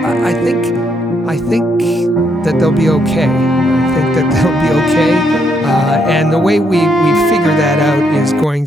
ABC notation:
X:1
M:6/8
L:1/16
Q:3/8=57
K:Fm
V:1 name="Cello"
B,4 z8 | A,6 C6 | E8- E2 z2 | z2 F4 E4 C2 |]
V:2 name="Upright piano"
z12 | z12 | z8 g f e2 | z12 |]
V:3 name="Upright piano" clef=bass
B,,2 F,2 B,,2 F,2 B,,2 F,2 | F,,2 C,2 F,,2 C,2 F,,2 C,2 | E,,2 B,,2 E,2 B,2 G,2 B,,2 | A,,2 E,2 A,2 A,,2 E,2 A,2 |]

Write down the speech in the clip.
I, I think, I think that they'll be okay. I think that they'll be okay. Uh, and the way we we figure that out is going